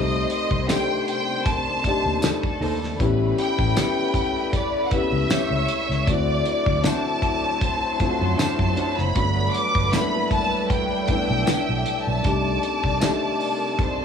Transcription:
Already playing: fingered electric bass C2, string section C3 D#3 G3 A3, grand piano A3 C4 D#4 G4, violin section C5 D#5 C6
0.30 violin section D#5, closed hi-hat
0.51 fingered electric bass C2, kick
0.67 grand piano A3 D4 D#4 G4, clean electric guitar D#4 A4 C5, violin section G5, snare, closed hi-hat, tambourine
1.08 violin section G5, closed hi-hat
1.46 violin section A5, kick, closed hi-hat
1.84 grand piano A3 D4 D#4 G4, muted fingered electric bass stroke, kick, closed hi-hat
2.05 fingered electric bass D#2
2.22 clean electric guitar D#4 A4 C5, violin section A4 A5, snare, closed hi-hat, tambourine
2.43 muted fingered electric bass stroke, kick
2.60 fingered electric bass D#2, clean electric guitar D#4 A4 C5, open hi-hat
2.84 snare
2.99 fingered electric bass A1, string section C#3, grand piano B3 C#4 E4 G4, violin section B4 B5, kick, closed hi-hat
3.38 violin section G5, closed hi-hat
3.59 fingered electric bass A1, kick
3.75 grand piano B3 C#4 E4 G4, clean electric guitar E4 G4 C#5, snare, closed hi-hat, tambourine
4.14 kick, closed hi-hat
4.53 violin section D5, kick, closed hi-hat
4.85 violin section F#5
4.91 grand piano B3 C#4 E4 G4, violin section E5, muted fingered electric bass stroke, kick, closed hi-hat
5.12 fingered electric bass C#2
5.30 clean electric guitar E4 G4 C#5, violin section C#5 C#6, snare, closed hi-hat, tambourine
5.50 fingered electric bass C#2
5.68 closed hi-hat
5.89 fingered electric bass C#2, snare
6.07 fingered electric bass D2, string section D3 F#3 C4 E4, grand piano A3 C4 E4 F#4, violin section D5 D6, kick, closed hi-hat
6.45 closed hi-hat
6.66 fingered electric bass D2, kick
6.84 grand piano A3 C4 E4 F#4, clean electric guitar D4 F#4 C5, violin section A5, snare, closed hi-hat, tambourine
7.22 kick, closed hi-hat
7.61 violin section C5 C6, kick, closed hi-hat
7.99 grand piano A3 C4 E4 F4, muted fingered electric bass stroke, kick, closed hi-hat
8.08 grand piano F#4
8.21 fingered electric bass F#2
8.38 clean electric guitar D4 F#4 C5, violin section A5, snare, closed hi-hat, tambourine
8.59 fingered electric bass F#2, kick
8.77 clean electric guitar D4 F#4 C5, closed hi-hat
8.97 fingered electric bass F#1, violin section B5, snare
9.14 fingered electric bass G1, string section G3 A4 B4 D5, grand piano A3 B3 D4 F#4, violin section B4 B5, kick, closed hi-hat
9.54 violin section D6, closed hi-hat
9.75 fingered electric bass G1, kick
9.92 grand piano A3 A#3 D4 E4, clean electric guitar D4 F#4 B4, violin section B5, snare, closed hi-hat, tambourine
10.00 grand piano B3
10.31 violin section A5, kick, closed hi-hat
10.70 violin section G5, kick, closed hi-hat
11.07 grand piano A3 B3 D4 E4, violin section E5 E6, muted fingered electric bass stroke, kick, closed hi-hat
11.30 fingered electric bass B1
11.46 clean electric guitar D4 F#4 B4, snare, closed hi-hat, tambourine
11.69 fingered electric bass B1
11.86 closed hi-hat
12.07 fingered electric bass B1, violin section A5
12.23 fingered electric bass C2, string section C3 D#3 G3 A3, grand piano A3 D4 D#4 G4, violin section D5 D6, kick, closed hi-hat
12.63 closed hi-hat
12.83 fingered electric bass C2, kick
13.00 grand piano A3 D4 D#4 G4, clean electric guitar D#4 A4 C5, snare, closed hi-hat, tambourine
13.40 open hi-hat
13.79 violin section C5 C6, kick, closed hi-hat

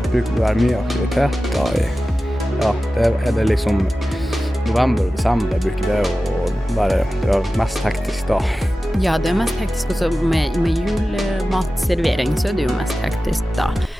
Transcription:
Already playing: ambient pad C#3 A3
0.04 detuned saw bass B1, ambient pad F#3 D#4, supersaw synth B3 F#4 G#4 A4 C#5 D#5, clean electric guitar F#4, synth pluck D#5, kick, closed hi-hat
0.26 clean electric guitar D#4, closed hi-hat
0.37 detuned saw bass B1, supersaw synth B3 F#4 G#4 A4 C#5 D#5, synth pluck D#5, kick
0.47 clean electric guitar B3, closed hi-hat
0.59 snare
0.68 detuned saw bass B1, supersaw synth B3 F#4 G#4 A4 C#5 D#5, synth pluck D#5, kick, closed hi-hat
0.80 clean electric guitar B3
0.90 snare, closed hi-hat
1.11 detuned saw bass B1, supersaw synth B3 F#4 G#4 A4 C#5 F#5, clean electric guitar B3, synth pluck F#5, snare, closed hi-hat
1.33 snare, closed hi-hat
1.44 detuned saw bass B1, supersaw synth B3 F#4 G#4 A4 C#5 F#5, synth pluck F#5, snare
1.54 kick, snare, open hi-hat
1.66 snare
1.76 detuned saw bass C#2, supersaw synth C#4 G#4 B4 D#5 E5, clean electric guitar B4, synth pluck E5, kick, closed hi-hat, crash
1.97 clean electric guitar G#4, closed hi-hat
2.08 detuned saw bass C#2, supersaw synth C#4 G#4 B4 D#5 E5, synth pluck E5, kick
2.19 clean electric guitar G#4, closed hi-hat
2.40 detuned saw bass C#2, supersaw synth C#4 G#4 B4 D#5 E5, synth pluck E4, closed hi-hat
2.52 clean electric guitar F#4
2.62 snare, closed hi-hat
2.83 clean electric guitar B4, closed hi-hat
3.04 closed hi-hat
3.26 open hi-hat
3.47 detuned saw bass C#2, supersaw synth C#4 G#4 B4 D#5 E5, clean electric guitar G#4, synth pluck E5, kick, closed hi-hat
3.69 clean electric guitar E4, closed hi-hat
3.80 detuned saw bass C#2, supersaw synth C#4 G#4 B4 D#5 E5, synth pluck E5, kick
3.90 clean electric guitar E4, closed hi-hat
4.01 snare
4.11 detuned saw bass C#2, supersaw synth C#4 G#4 B4 D#5 E5, synth pluck E4, kick, closed hi-hat
4.23 clean electric guitar D#4
4.33 snare, closed hi-hat
4.54 clean electric guitar G#4, closed hi-hat
4.66 snare
4.76 closed hi-hat
4.97 kick, open hi-hat
5.19 detuned saw bass F#1, supersaw synth F#4 C#5 E5 G#5 A5, clean electric guitar A4, synth pluck A5, kick, closed hi-hat
5.40 clean electric guitar F#4, closed hi-hat
5.51 detuned saw bass F#1, supersaw synth F#4 C#5 E5 G#5 A5, synth pluck A5, kick
5.61 clean electric guitar F#4, closed hi-hat
5.83 detuned saw bass F#1, supersaw synth F#4 C#5 E5 G#5 A5, synth pluck A4, closed hi-hat
5.94 clean electric guitar E4
6.04 snare, closed hi-hat
6.26 clean electric guitar A4, closed hi-hat
6.47 closed hi-hat
6.69 open hi-hat
6.90 detuned saw bass F#1, supersaw synth F#4 C#5 E5 G#5 A5, clean electric guitar A4, synth pluck A5, kick, closed hi-hat
7.11 clean electric guitar F#4, closed hi-hat
7.23 detuned saw bass F#1, supersaw synth F#4 C#5 E5 G#5 A5, synth pluck A5, kick
7.33 clean electric guitar A4, closed hi-hat
7.44 snare
7.54 detuned saw bass F#1, supersaw synth F#4 C#5 E5 G#5 A5, synth pluck A4, kick, closed hi-hat
7.66 clean electric guitar C#5
7.76 snare, closed hi-hat
7.97 clean electric guitar D#5, closed hi-hat
8.08 snare
8.19 closed hi-hat
8.40 kick, open hi-hat
8.61 detuned saw bass E1, supersaw synth E4 B4 D#5 F#5 G#5, clean electric guitar B4, synth pluck G#5, kick, closed hi-hat
8.83 clean electric guitar G#4, closed hi-hat
8.94 detuned saw bass E1, supersaw synth E4 B4 D#5 F#5 G#5, synth pluck G#5, kick
9.04 clean electric guitar G#4, closed hi-hat
9.25 detuned saw bass E1, supersaw synth E4 B4 D#5 F#5 G#5, synth pluck G#5, closed hi-hat
9.37 clean electric guitar F#4
9.47 snare, closed hi-hat
9.69 clean electric guitar B4, closed hi-hat
9.90 closed hi-hat
10.12 open hi-hat
10.33 detuned saw bass E1, supersaw synth E4 B4 D#5 F#5 G#5, clean electric guitar G#4, synth pluck G#5, kick, closed hi-hat
10.54 clean electric guitar E4, closed hi-hat
10.65 detuned saw bass E1, supersaw synth E4 B4 D#5 F#5 G#5, synth pluck G#5, kick
10.76 clean electric guitar E4, closed hi-hat
10.87 snare
10.97 detuned saw bass E1, supersaw synth E4 B4 D#5 F#5 G#5, synth pluck G#5, kick, closed hi-hat
11.09 clean electric guitar D#4
11.19 snare, closed hi-hat
11.40 clean electric guitar G#4, closed hi-hat
11.51 snare
11.61 closed hi-hat
11.83 kick, open hi-hat
12.04 detuned saw bass A1, supersaw synth A3 A4 B4 C#5 F#5, clean electric guitar A4, synth pluck F#5, kick, closed hi-hat
12.26 clean electric guitar F#4, closed hi-hat
12.37 detuned saw bass A1, supersaw synth A3 A4 B4 C#5 F#5, synth pluck F#5, kick
12.47 clean electric guitar F#4, closed hi-hat
12.68 detuned saw bass A1, supersaw synth A3 A4 B4 C#5 F#5, synth pluck F#5, closed hi-hat
12.80 clean electric guitar E4
12.90 snare, closed hi-hat
13.11 clean electric guitar A4, closed hi-hat
13.33 closed hi-hat
13.54 open hi-hat
13.76 detuned saw bass A1, supersaw synth A3 A4 B4 C#5 F#5, clean electric guitar F#4, synth pluck F#5, kick, closed hi-hat

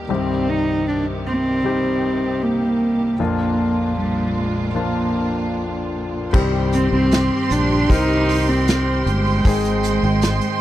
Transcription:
Already playing: grand piano G3 A#3 D#4 G4, string section G4
0.09 grand piano C2 G2 D#3 G3 C4 G4, string section C3 D#3 C4, cello C4
0.49 cello D#4
0.88 cello D4
1.27 cello C4
1.64 grand piano G3 C4 D#4 G4
2.43 cello A#3
3.19 grand piano A#1 F2 F3 A#3 D4 F4, string section A#2 A#3 D4 F4, cello A#3
3.98 cello G3
4.38 cello G#3
4.75 grand piano F3 A#3 D4 F4, cello A#3
6.33 fretless electric bass C2, grand piano G2 D#3 G3 C4 G4, string section G4 C5 G5 C6, kick, crash
6.72 cello C4, hi-hat pedal, open hi-hat
6.93 fretless electric bass C2, cello C4
7.11 snare, hi-hat pedal, open hi-hat
7.50 fretless electric bass A#1, cello D4, hi-hat pedal, open hi-hat
7.89 fretless electric bass C2, grand piano C4 D#4 G4 A#4, cello D#4, kick, hi-hat pedal, open hi-hat
8.29 hi-hat pedal, open hi-hat
8.49 cello C4
8.68 snare, hi-hat pedal, open hi-hat
9.06 fretless electric bass G1, cello G#3, hi-hat pedal, open hi-hat
9.26 open hi-hat
9.45 fretless electric bass G#1, grand piano G#2 D#3 G#3 C4 D#4 G#4, string section G#3 C6, kick, hi-hat pedal, open hi-hat
9.64 hi-hat pedal
9.83 hi-hat pedal, open hi-hat
10.03 fretless electric bass G#1, open hi-hat
10.22 snare, hi-hat pedal, open hi-hat
10.41 hi-hat pedal

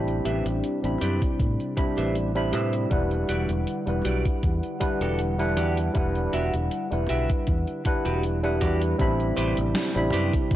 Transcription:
Already playing: fingered electric bass A1, ambient pad C3 D4 G4, tine electric piano G3 C4 D4 E4 B5
0.08 closed hi-hat
0.25 fingered electric bass A1, clean electric guitar G4 B4 C5 E5, closed hi-hat
0.46 fingered electric bass A1, closed hi-hat
0.64 closed hi-hat
0.82 fingered electric bass A1, tine electric piano G3 C4 D4 E4 B5, closed hi-hat
1.01 fingered electric bass F#2, clean electric guitar G4 B4 C5 D5, closed hi-hat
1.22 kick, closed hi-hat
1.40 fingered electric bass A2, kick, closed hi-hat
1.60 closed hi-hat
1.76 tine electric piano G3 C4 D4 E4 B5, muted clean electric guitar stroke, kick, closed hi-hat
1.97 fingered electric bass A1, clean electric guitar G4 B4 C5 E5, closed hi-hat
2.15 closed hi-hat
2.35 tine electric piano G3 C4 D4 E4 B5, closed hi-hat
2.52 fingered electric bass A2, clean electric guitar G4 B4 C5 E5, closed hi-hat
2.73 closed hi-hat
2.90 fingered electric bass E1, ambient pad D3 G3 F#5, tine electric piano G3 D4 E4 B4 F#5, kick, closed hi-hat
3.11 closed hi-hat
3.29 fingered electric bass E1, clean electric guitar F#4 G4 D5, closed hi-hat
3.49 fingered electric bass E1, closed hi-hat
3.67 closed hi-hat
3.86 fingered electric bass E1, tine electric piano G3 D4 E4 B4 F#5, closed hi-hat
4.05 fingered electric bass B1, clean electric guitar F#4 G4 D5, closed hi-hat
4.26 kick, closed hi-hat
4.43 fingered electric bass E2, kick, closed hi-hat
4.63 closed hi-hat
4.80 tine electric piano G3 D4 E4 B4 F#5, muted clean electric guitar stroke, kick, closed hi-hat
5.01 fingered electric bass E1, clean electric guitar F#4 G4 A4, closed hi-hat
5.19 closed hi-hat
5.38 tine electric piano G3 D4 E4 B4 F#5, closed hi-hat
5.57 fingered electric bass E2, clean electric guitar F#4 G4 D5, closed hi-hat
5.77 closed hi-hat
5.94 fingered electric bass E1, tine electric piano G3 D4 E4 B4 F#5, kick, closed hi-hat
6.15 closed hi-hat
6.33 fingered electric bass E1, clean electric guitar F#4 G4 E5, closed hi-hat
6.54 fingered electric bass E1, closed hi-hat
6.71 closed hi-hat
6.90 fingered electric bass E1, tine electric piano G3 D4 E4 B4 F#5, closed hi-hat
7.09 fingered electric bass B1, clean electric guitar F#4 G4 E5, closed hi-hat
7.30 kick, closed hi-hat
7.47 fingered electric bass E2, kick, closed hi-hat
7.67 closed hi-hat
7.85 tine electric piano G3 D4 E4 B4 F#5, muted clean electric guitar stroke, kick, closed hi-hat
8.05 fingered electric bass E1, clean electric guitar F#4 G4 B4, closed hi-hat
8.23 closed hi-hat
8.43 tine electric piano G3 D4 E4 B4 F#5, closed hi-hat
8.61 fingered electric bass E2, clean electric guitar F#4 G4 D5, kick, closed hi-hat
8.82 closed hi-hat
8.98 fingered electric bass A1, ambient pad C3 D4 G4, tine electric piano G3 C4 D4 E4 B5, kick, closed hi-hat
9.20 closed hi-hat
9.37 fingered electric bass A1, clean electric guitar G4 B4 C5 D5, closed hi-hat
9.57 fingered electric bass A1, closed hi-hat
9.75 snare, closed hi-hat
9.95 fingered electric bass A1, tine electric piano G3 C4 D4 E4 B5, closed hi-hat
10.12 fingered electric bass F#2, clean electric guitar G4 B4 C5 D5, closed hi-hat
10.33 kick, closed hi-hat
10.51 kick, closed hi-hat

